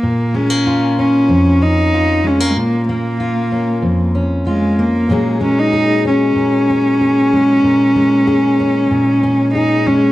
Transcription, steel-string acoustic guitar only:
\new Staff \with { instrumentName = "Steel-string acoustic guitar" } { \time 4/4 \key bes \minor \tempo 4 = 95 << { r8 aes16 bes16 f'8 des'4 des'8 f'8 aes16 bes16 | r8 bes8 f'8 des'4 des'8 f'8 bes8 | <ges aes des' aes'>8 aes8 aes'8 des'4 des'8 aes'8 aes8~ | aes8 aes8 aes'8 des'4 des'8 aes'8 aes8 | } \\ { bes,2 f,2 | bes,2 f,2 | bes,2 bes,2 | bes,2 bes,2 | } >> }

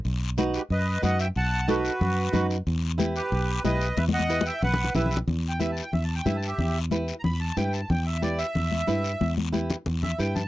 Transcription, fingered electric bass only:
\new Staff \with { instrumentName = "Fingered electric bass" } { \clef bass \time 4/4 \key e \minor \tempo 4 = 183 b,,2 fis,4 fis,4 | b,,2 fis,4 fis,4 | e,2 b,,4 b,,4 | e,2 b,,4 b,,4 |
e,2 e,4 g,4 | e,2 e,4 g,4 | e,2 e,4 g,4 | e,2 e,4 g,4 | }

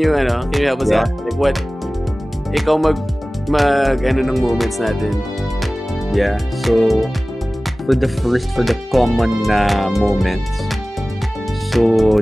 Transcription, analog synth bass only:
\new Staff \with { instrumentName = "Analog synth bass" } { \clef bass \time 4/4 \key f \major \tempo 4 = 118 r16 f,,16 f,,16 f,,16 r8 f,,16 f,,16 r8 f,,16 f,,16 r8 c,16 f,,16 | r16 g,,16 g,,16 g,,16 r8 g,,16 g,,16 r8 g,,16 g,,16 r8 f,,16 g,,16 | r16 g,,16 g,,16 g,,16 r8 g,,16 g,,16 r8 g,,16 g,,16 r8 f,,16 g,,16 | r16 c,16 c,16 c,16 r8 c,16 c,16 r8 g,,16 c,16 r8 c,16 bes,,16 |
r16 f,,16 f,,16 f,,16 r8 f,,16 f,,16 r8 f,,16 f,,16 r8 c,16 f,,16 | r16 g,,16 g,,16 g,,16 r8 g,,16 g,,16 r8 g,,16 g,,16 r8 f,,16 g,,16 | }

